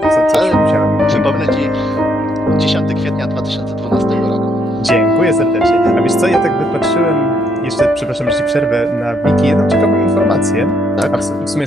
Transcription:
0.03 D#4 D#5
0.51 G#2 D#3 C4 D#4 D#5
0.99 D4 D5
1.48 C4 C5
1.97 D#4 D#5
2.46 G#2 D#3 C4
3.91 A2 G3 C4
4.89 E4 E5
5.61 F4 F5
5.85 A2 G3 C4
6.34 G4 G5
6.82 E4 E5
7.79 D4 D5
8.27 D4 D5
9.24 G2 D3 B3
9.72 E4 E5
10.20 D4 D5

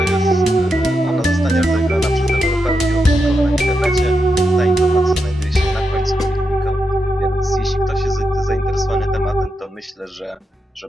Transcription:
Already playing: G4
0.06 F#2, kick, ride
0.31 F#4
0.46 A2, kick, hi-hat pedal, ride
0.58 F#2
0.71 D2 E4, ride
0.85 C3, kick, ride
1.24 F2 D4, kick, hi-hat pedal, ride
1.50 C4, ride
1.63 E2 E4, kick, ride
1.90 G4
2.01 C2 G4, kick, hi-hat pedal, ride
2.28 G4, ride
2.41 G1 F4, kick, ride
2.69 E4
2.80 A1, kick, hi-hat pedal, ride
3.05 D4, kick, crash
3.19 B1
3.58 C2 G4, kick, hi-hat pedal, ride
3.84 F#4, ride
3.97 D2, kick, ride
4.37 F#2, kick, hi-hat pedal, ride
4.76 E2, kick, ride
5.16 D2, kick, hi-hat pedal, ride
5.42 ride
5.55 G1 G4, kick, crash
6.20 cross-stick

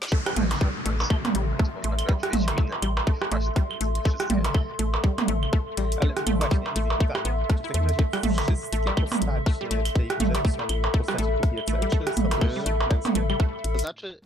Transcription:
0.02 snare
0.12 A3 A4, kick, downlifter
0.26 cross-stick, closed hi-hat, claves
0.36 A1 A3, closed hi-hat, mid tom
0.51 closed hi-hat, percussion blips
0.61 G3, kick
0.75 E5 C6
0.86 A1 A3, closed hi-hat
1.00 percussion blips
1.10 A3, kick, claves
1.25 closed hi-hat, mid tom, percussion blips
1.35 A1 G3, closed hi-hat
1.59 A3, kick, cross-stick
1.84 A1 A3, closed hi-hat
1.99 closed hi-hat, claves
2.09 G3, kick
2.23 cross-stick, closed hi-hat
2.33 A1 A3, closed hi-hat, mid tom
2.48 closed hi-hat, percussion blips
2.58 A3, kick
2.72 percussion blips
2.82 A1 G3, closed hi-hat, claves
2.97 percussion blips
3.07 A3, kick
3.22 cross-stick, percussion blips
3.32 A1 A3, closed hi-hat
3.56 G3, kick, cross-stick, closed hi-hat
3.71 claves
3.81 A1 A3, closed hi-hat
3.95 closed hi-hat
4.05 A3, kick
4.20 cross-stick, closed hi-hat
4.30 A1 G3, closed hi-hat, mid tom
4.44 closed hi-hat, percussion blips
4.54 A3, kick, claves
4.79 A1 A3, closed hi-hat
4.94 percussion blips
5.04 G3, kick
5.18 closed hi-hat, mid tom, percussion blips
5.28 A1 A3, closed hi-hat
5.43 claves
5.53 A3, kick, cross-stick
5.77 A1 G3, closed hi-hat
5.92 closed hi-hat
6.02 A3, kick
6.17 cross-stick, closed hi-hat
6.27 A1 A3, closed hi-hat, mid tom, claves
6.41 closed hi-hat, percussion blips
6.51 G3, kick
6.66 percussion blips
6.76 A1 A3, closed hi-hat
6.90 percussion blips
7.00 A3, kick
7.15 cross-stick, claves, percussion blips
7.25 A1 B3, closed hi-hat
7.50 A3, kick, cross-stick, closed hi-hat
7.64 E4
7.74 E2 A3, closed hi-hat
7.89 closed hi-hat
7.99 A3, kick
8.13 G3, cross-stick, closed hi-hat, claves
8.23 A1 A3, closed hi-hat, mid tom
8.38 closed hi-hat, percussion blips
8.48 kick
8.73 A1 A3, closed hi-hat
8.87 G3, percussion blips
8.97 A3, kick, claves
9.12 closed hi-hat, mid tom, percussion blips
9.22 A1, closed hi-hat
9.46 A3, kick, cross-stick
9.61 G3
9.71 A1 A3, closed hi-hat
9.85 B5, closed hi-hat, claves
9.95 kick
10.10 cross-stick, closed hi-hat
10.20 A1 A3, closed hi-hat, mid tom
10.35 G3, closed hi-hat, percussion blips
10.45 A3, kick
10.59 percussion blips
10.69 A1, closed hi-hat, claves
10.84 percussion blips
10.94 A3, kick
11.08 G3, cross-stick, percussion blips
11.18 A1 A3, closed hi-hat
11.43 kick, cross-stick, closed hi-hat
11.58 claves
11.68 A1 A3, closed hi-hat
11.82 G3, closed hi-hat
11.92 A3, kick
12.07 cross-stick, closed hi-hat
12.17 A1, closed hi-hat, mid tom
12.31 closed hi-hat, percussion blips
12.41 A3, kick, claves
12.56 G3
12.66 A1 A3, closed hi-hat
12.80 percussion blips
12.91 kick
13.05 closed hi-hat, mid tom, percussion blips
13.15 A1 A3, closed hi-hat
13.30 G3, claves
13.40 A3, kick, cross-stick
13.64 A1, closed hi-hat
13.79 closed hi-hat

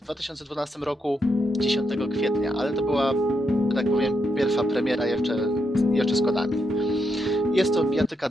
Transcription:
1.22 G#3 B3
1.60 G#4
1.97 D#4
2.16 G#4
2.35 D#4
2.73 G#4
2.92 B3
3.11 G#4
3.30 C#4
3.48 G#3 B3
3.86 G#4
4.24 D#4
4.43 G#4
4.62 D#4
5.00 G#4
5.18 B3
5.38 G#4
5.57 C#4
5.75 G#3 B3
6.13 G#4
6.52 D#4
6.70 G#4
6.89 D#4
7.26 G#4
7.45 B3
7.64 G#4
7.83 C#4
8.00 G#3 B3

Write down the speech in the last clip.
2012 roku 10 kwietnia, ale to była, że tak powiem, pierwsza premiera jeszcze, jeszcze z Konami. Jest to bijatyka